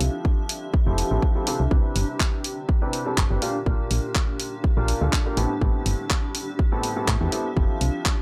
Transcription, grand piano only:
0.00 0.83 F3 medium
0.00 0.83 C4 medium
0.00 0.83 E4 medium
0.00 0.83 F4 medium
0.00 0.83 G4 medium
0.00 0.83 A4 medium
0.87 1.08 F3 medium
0.87 1.08 C4 medium
0.87 1.08 E4 medium
0.87 1.08 F4 medium
0.87 1.08 G4 medium
0.87 1.08 A4 medium
1.11 1.31 F3 medium
1.11 1.31 C4 medium
1.11 1.31 E4 medium
1.11 1.31 F4 medium
1.11 1.31 G4 medium
1.11 1.31 A4 medium
1.35 1.44 F3 medium
1.35 1.44 C4 medium
1.35 1.44 E4 medium
1.35 1.44 F4 medium
1.35 1.44 G4 medium
1.35 1.44 A4 medium
1.47 1.60 C3 medium
1.47 1.60 C4 medium
1.47 1.60 E4 medium
1.47 1.60 F4 medium
1.47 1.60 G4 medium
1.47 1.60 A4 loud
1.71 2.79 C3 medium
1.71 2.79 C4 medium
1.71 2.79 D4 medium
1.71 2.79 E4 medium
1.71 2.79 G4 medium
1.71 2.79 B4 medium
2.82 3.03 C3 medium
2.82 3.03 C4 medium
2.82 3.03 D4 medium
2.82 3.03 E4 medium
2.82 3.03 G4 medium
2.82 3.03 B4 loud
3.06 3.26 C3 medium
3.06 3.26 C4 medium
3.06 3.26 D4 medium
3.06 3.26 E4 medium
3.06 3.26 G4 medium
3.06 3.26 A4 medium
3.30 3.39 C4 medium
3.30 3.39 D4 medium
3.30 3.39 E4 medium
3.30 3.39 G4 medium
3.30 3.39 B4 medium
3.42 3.55 A#2 medium
3.42 3.55 A#3 medium
3.42 3.55 D4 medium
3.42 3.55 F4 medium
3.42 3.55 G4 medium
3.42 3.55 A#4 loud
3.66 4.74 A#2 medium
3.66 4.74 A#3 medium
3.66 4.74 D4 medium
3.66 4.74 F4 medium
3.66 4.74 G4 medium
3.66 4.74 A#4 medium
4.77 4.98 A#2 medium
4.77 4.98 A#3 medium
4.77 4.98 D4 medium
4.77 4.98 F4 medium
4.77 4.98 G4 medium
4.77 4.98 A#4 loud
5.01 5.21 A#2 medium
5.01 5.21 A#3 medium
5.01 5.21 D4 medium
5.01 5.21 F4 medium
5.01 5.21 G4 medium
5.01 5.21 A4 medium
5.26 5.34 A#3 medium
5.26 5.34 D4 medium
5.26 5.34 F4 medium
5.26 5.34 G4 medium
5.26 5.34 A#4 medium
5.37 5.50 A2 medium
5.37 5.50 B3 medium
5.37 5.50 C4 medium
5.37 5.50 E4 medium
5.37 5.50 G4 medium
5.37 5.50 A4 loud
5.61 6.69 A2 medium
5.61 6.69 B3 medium
5.61 6.69 C4 medium
5.61 6.69 E4 medium
5.61 6.69 G4 medium
5.61 6.69 A4 medium
6.72 6.93 A2 loud
6.72 6.93 B3 medium
6.72 6.93 C4 medium
6.72 6.93 E4 medium
6.72 6.93 G4 medium
6.72 6.93 A4 loud
6.96 7.16 A2 medium
6.96 7.16 B3 medium
6.96 7.16 C4 medium
6.96 7.16 E4 medium
6.96 7.16 G4 medium
6.96 7.16 A4 medium
7.21 7.29 A2 medium
7.21 7.29 B3 medium
7.21 7.29 C4 medium
7.21 7.29 E4 medium
7.21 7.29 G4 medium
7.21 7.29 A4 medium
7.32 7.46 B3 medium
7.32 7.46 C4 medium
7.32 7.46 E4 medium
7.32 7.46 G4 medium
7.32 7.46 A4 medium
7.57 8.22 F3 medium
7.57 8.22 C4 medium
7.57 8.22 E4 medium
7.57 8.22 F4 medium
7.57 8.22 G4 medium
7.57 8.22 A4 medium

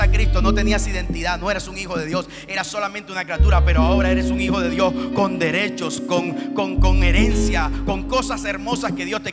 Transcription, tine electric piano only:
0.41 0.73 A3 medium
0.41 0.74 E4 medium
0.45 0.75 G#4 medium
3.77 6.73 B3 medium
3.82 6.75 F#4 medium
3.86 6.78 C#5 medium
7.18 7.49 A3 medium
7.18 7.50 E4 medium
7.22 7.52 G#4 medium

